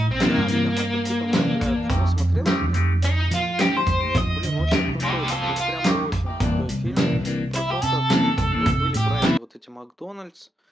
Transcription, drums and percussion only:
0.20 snare, closed hi-hat
0.48 closed hi-hat
0.76 closed hi-hat
1.05 closed hi-hat
1.33 snare, closed hi-hat
1.61 kick, closed hi-hat
1.90 kick, closed hi-hat
2.18 closed hi-hat
2.46 snare, closed hi-hat
2.74 closed hi-hat
3.02 closed hi-hat
3.31 closed hi-hat
3.59 snare, closed hi-hat
3.87 kick, closed hi-hat
4.15 kick, closed hi-hat
4.43 closed hi-hat
4.71 snare, closed hi-hat
5.00 closed hi-hat
5.28 closed hi-hat
5.56 closed hi-hat
5.84 snare, closed hi-hat
6.12 kick, closed hi-hat
6.40 kick, closed hi-hat
6.69 closed hi-hat
6.96 snare, closed hi-hat
7.25 closed hi-hat
7.53 closed hi-hat
7.82 closed hi-hat
8.10 snare, closed hi-hat
8.38 kick, closed hi-hat
8.66 kick, closed hi-hat
8.94 closed hi-hat
9.22 snare, closed hi-hat

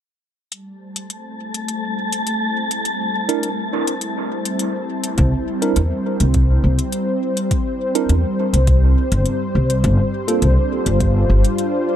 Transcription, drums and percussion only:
0.52 closed hi-hat
0.96 closed hi-hat
1.10 closed hi-hat
1.54 closed hi-hat
1.68 closed hi-hat
2.13 closed hi-hat
2.27 closed hi-hat
2.71 closed hi-hat
2.85 closed hi-hat
3.29 closed hi-hat
3.43 closed hi-hat
3.87 closed hi-hat
4.01 closed hi-hat
4.45 closed hi-hat
4.59 closed hi-hat
5.04 closed hi-hat
5.18 kick, closed hi-hat
5.62 closed hi-hat
5.76 closed hi-hat
6.20 closed hi-hat
6.34 kick, closed hi-hat
6.79 closed hi-hat
6.92 closed hi-hat
7.37 closed hi-hat
7.51 kick, closed hi-hat
7.95 closed hi-hat
8.09 closed hi-hat
8.54 closed hi-hat
8.67 kick, closed hi-hat
9.12 closed hi-hat
9.26 closed hi-hat
9.70 closed hi-hat
9.84 kick, closed hi-hat
10.28 closed hi-hat
10.42 closed hi-hat
10.86 closed hi-hat
11.00 kick, closed hi-hat
11.45 closed hi-hat
11.58 closed hi-hat

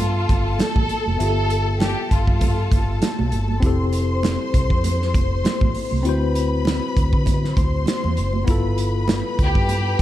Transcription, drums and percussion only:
0.29 kick, closed hi-hat, muted conga
0.59 snare, closed hi-hat, high conga
0.76 kick, high conga
0.89 closed hi-hat
1.06 high conga
1.20 closed hi-hat, muted conga
1.50 closed hi-hat
1.80 snare, closed hi-hat, high conga
2.11 kick, closed hi-hat
2.27 kick
2.41 kick, closed hi-hat, muted conga
2.72 kick, closed hi-hat, muted conga
3.02 snare, closed hi-hat, high conga
3.19 high conga
3.32 closed hi-hat
3.48 high conga
3.62 kick, closed hi-hat
3.93 closed hi-hat
4.23 snare, closed hi-hat, high conga
4.54 kick, closed hi-hat
4.70 kick
4.84 closed hi-hat, muted conga
5.02 snare
5.14 kick, closed hi-hat, muted conga
5.44 snare, closed hi-hat, high conga
5.61 kick, high conga
5.75 open hi-hat
5.91 high conga
6.05 closed hi-hat, muted conga
6.35 closed hi-hat
6.65 snare, closed hi-hat, high conga
6.97 kick, closed hi-hat
7.13 kick
7.26 kick, closed hi-hat, muted conga
7.45 snare
7.57 kick, closed hi-hat, muted conga
7.86 snare, closed hi-hat, high conga
8.04 high conga
8.17 closed hi-hat
8.33 high conga
8.47 kick, closed hi-hat, muted conga
8.78 closed hi-hat
9.08 snare, closed hi-hat, high conga
9.39 kick, closed hi-hat
9.55 kick
9.69 closed hi-hat, muted conga

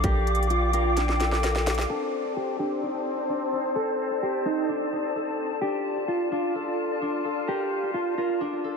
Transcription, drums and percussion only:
0.04 kick, closed hi-hat
0.27 closed hi-hat
0.35 closed hi-hat
0.43 closed hi-hat
0.50 closed hi-hat
0.73 closed hi-hat
0.97 snare, closed hi-hat
1.09 snare
1.20 snare, closed hi-hat
1.32 snare
1.44 snare, closed hi-hat
1.56 snare
1.67 snare, closed hi-hat
1.75 snare, closed hi-hat
1.82 closed hi-hat

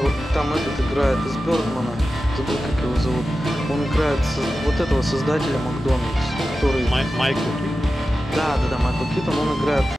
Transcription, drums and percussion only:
0.05 kick, open hi-hat
0.30 kick
0.54 snare, open hi-hat
0.79 kick, snare
1.03 kick, open hi-hat
1.51 snare, open hi-hat
1.99 kick, open hi-hat
2.24 kick
2.47 snare, open hi-hat
2.72 kick
2.95 kick, open hi-hat
3.44 snare, open hi-hat
3.93 kick, open hi-hat
4.18 kick
4.31 snare
4.42 snare, open hi-hat
4.67 kick
4.90 kick, open hi-hat
5.39 snare, open hi-hat
5.88 kick, open hi-hat
6.14 kick
6.38 snare, open hi-hat
6.63 kick
6.87 kick, open hi-hat
7.35 snare, open hi-hat
7.83 kick, open hi-hat
8.08 kick
8.32 snare, open hi-hat
8.56 kick
8.81 kick, open hi-hat
9.30 snare, open hi-hat
9.77 kick, open hi-hat

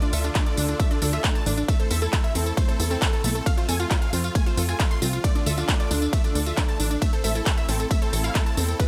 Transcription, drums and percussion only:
0.02 closed hi-hat, tambourine
0.13 open hi-hat, tambourine
0.24 closed hi-hat, tambourine
0.35 kick, clap, closed hi-hat, ride, tambourine
0.46 closed hi-hat, tambourine
0.57 open hi-hat, tambourine
0.69 closed hi-hat, tambourine
0.80 kick, closed hi-hat, ride, tambourine
0.91 closed hi-hat, tambourine
1.02 open hi-hat, tambourine
1.13 closed hi-hat, tambourine
1.24 kick, clap, closed hi-hat, ride, tambourine
1.35 closed hi-hat, tambourine
1.46 open hi-hat, tambourine
1.57 closed hi-hat, tambourine
1.68 kick, closed hi-hat, ride, tambourine
1.80 closed hi-hat, tambourine
1.91 open hi-hat, tambourine
2.02 closed hi-hat, tambourine
2.13 kick, clap, closed hi-hat, ride, tambourine
2.24 closed hi-hat, tambourine
2.35 open hi-hat, tambourine
2.46 closed hi-hat, tambourine
2.57 kick, closed hi-hat, ride, tambourine
2.69 closed hi-hat, tambourine
2.80 open hi-hat, tambourine
2.91 closed hi-hat, tambourine
3.02 kick, clap, closed hi-hat, ride, tambourine
3.13 closed hi-hat, tambourine
3.24 open hi-hat, tambourine
3.35 closed hi-hat, tambourine
3.46 kick, closed hi-hat, ride, tambourine
3.58 closed hi-hat, tambourine
3.69 open hi-hat, tambourine
3.80 closed hi-hat, tambourine
3.91 kick, clap, closed hi-hat, ride, tambourine
4.02 closed hi-hat, tambourine
4.13 open hi-hat, tambourine
4.24 closed hi-hat, tambourine
4.35 kick, closed hi-hat, ride, tambourine
4.46 closed hi-hat, tambourine
4.57 open hi-hat, tambourine
4.69 closed hi-hat, tambourine
4.80 kick, clap, closed hi-hat, ride, tambourine
4.91 closed hi-hat, tambourine
5.02 open hi-hat, tambourine
5.13 closed hi-hat, tambourine
5.24 kick, closed hi-hat, ride, tambourine
5.35 closed hi-hat, tambourine
5.46 open hi-hat, tambourine
5.58 closed hi-hat, tambourine
5.68 kick, clap, closed hi-hat, ride, tambourine
5.80 closed hi-hat, tambourine
5.91 open hi-hat, tambourine
6.02 closed hi-hat, tambourine
6.13 kick, closed hi-hat, ride, tambourine
6.24 closed hi-hat, tambourine
6.35 open hi-hat, tambourine
6.46 closed hi-hat, tambourine
6.57 kick, clap, closed hi-hat, ride, tambourine
6.69 closed hi-hat, tambourine
6.80 open hi-hat, tambourine
6.91 closed hi-hat, tambourine
7.02 kick, closed hi-hat, ride, tambourine
7.13 closed hi-hat, tambourine
7.24 open hi-hat, tambourine
7.35 closed hi-hat, tambourine
7.46 kick, clap, closed hi-hat, ride, tambourine
7.57 closed hi-hat, tambourine
7.69 open hi-hat, tambourine
7.80 closed hi-hat, tambourine
7.91 kick, closed hi-hat, ride, tambourine
8.02 closed hi-hat, tambourine
8.13 open hi-hat, tambourine
8.24 closed hi-hat, tambourine
8.35 kick, clap, closed hi-hat, ride, tambourine
8.46 closed hi-hat, tambourine
8.57 open hi-hat, tambourine
8.69 closed hi-hat, tambourine
8.80 kick, closed hi-hat, ride, tambourine

